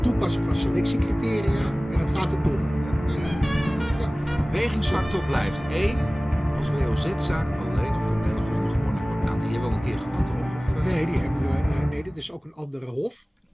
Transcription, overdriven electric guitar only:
\new Staff \with { instrumentName = "Overdriven electric guitar" } { \time 4/4 \key d \dorian \tempo 4 = 124 <e a cis'>8 <a cis'>8 <e a cis'>8 <a cis'>8 <e a cis'>8 <a cis'>8 <e a cis'>4 | <f a d'>8 <a d'>8 <f a d'>8 <a d'>8 <f a d'>8 <a d'>8 <f a d'>4 | <f a d' f'>8 <a d' f'>8 <f a d' f'>8 <f a d' f'>8 <f a d' f'>8 <f a d' f'>8 <f a d' f'>8 <a d' f'>8 | <f a d' f'>8 <a d' f'>8 <f a d' f'>8 <f a d' f'>8 <f a d' f'>8 <f a d' f'>8 <f a d' f'>8 <a d' f'>8 |
<e a cis' a'>8 <a cis' a'>8 <e a cis' a'>8 <e a cis' a'>8 <e a cis' a'>8 <e a cis' a'>8 <e a cis' a'>8 <a cis' a'>8 | <b d' g'>8 <d' g'>8 <b d' g'>8 <b d' g'>8 <b d' g'>8 <b d' g'>8 <b d' g'>8 <d' g'>8 | <f a d'>8 r2. r8 | }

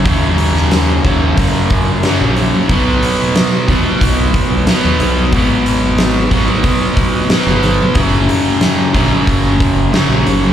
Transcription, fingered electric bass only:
\new Staff \with { instrumentName = "Fingered electric bass" } { \clef bass \time 4/4 \key b \major \tempo 4 = 91 dis,4. dis,8 fis,4~ fis,16 ais,,8 r16 | b,,8 r4 dis,16 r16 b,,8 r16 b,,16 r16 dis,16 b,,8 | gis,,4. gis,,8 b,4~ b,16 g,,8 r16 | fis,,8 r4 ais,,16 r16 fis,,8 r16 fis,,16 r16 ais,,16 fis,,8 | }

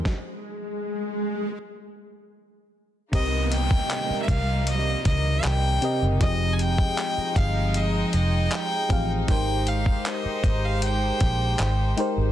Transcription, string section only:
\new Staff \with { instrumentName = "String section" } { \time 4/4 \key c \phrygian \tempo 4 = 78 r1 | <c g bes ees'>1 | <f aes g''>1 | <aes g' c''>1 | }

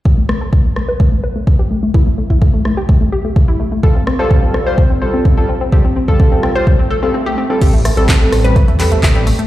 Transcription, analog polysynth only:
\new Staff \with { instrumentName = "Analog polysynth" } { \time 4/4 \key a \minor \tempo 4 = 127 r1 | r1 | <g f' a'>16 r8 <g f' a'>4 <g f' c''>16 r8 <g f' a'>8. <g f' a'>16 r8 | <g f' a'>16 r8 <g f' a'>4 <g f' c''>16 r8. <g f' a'>16 r8. <g f' a'>16 |
<g c' a'>16 r8 <g c' a'>4 <g c' b'>16 r8 <g c' a'>8. <g c' a'>16 r8 | }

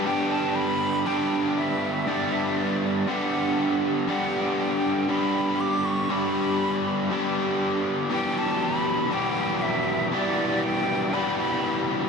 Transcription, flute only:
\new Staff \with { instrumentName = "Flute" } { \time 4/4 \key g \major \tempo 4 = 119 g''8 a''8 b''4 g''4 e''4 | d''8 e''8 d''8 d''8 fis''4. r8 | fis''8 g''8 g''4 b''4 d'''8 cis'''8 | b''2 r2 |
g''8 a''8 b''4 g''4 e''4 | d''4 g''4 b''8 b''4 r8 | }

